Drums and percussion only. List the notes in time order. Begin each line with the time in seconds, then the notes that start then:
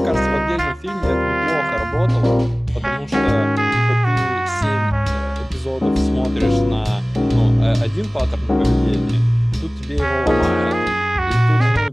0.14 open hi-hat
0.59 closed hi-hat
0.87 open hi-hat
1.03 open hi-hat
1.48 closed hi-hat
1.77 open hi-hat
2.08 snare
2.23 snare
2.38 snare
2.67 kick, crash
3.12 snare, ride
3.28 hi-hat pedal
3.56 ride
3.72 ride
4.17 hi-hat pedal, ride
4.46 ride
4.62 ride
4.91 kick
5.06 hi-hat pedal, ride
5.36 ride
5.51 ride
5.96 hi-hat pedal, ride
6.25 ride
6.40 ride
6.85 hi-hat pedal, ride
7.15 ride
7.30 ride
7.75 hi-hat pedal, ride
8.04 ride
8.19 ride
8.65 hi-hat pedal, ride
8.93 ride
9.09 ride
9.54 hi-hat pedal, ride
9.83 ride
9.98 ride
10.27 kick, ride
10.42 hi-hat pedal
10.71 ride
10.87 ride
11.16 kick
11.31 hi-hat pedal, ride
11.60 snare
11.75 ride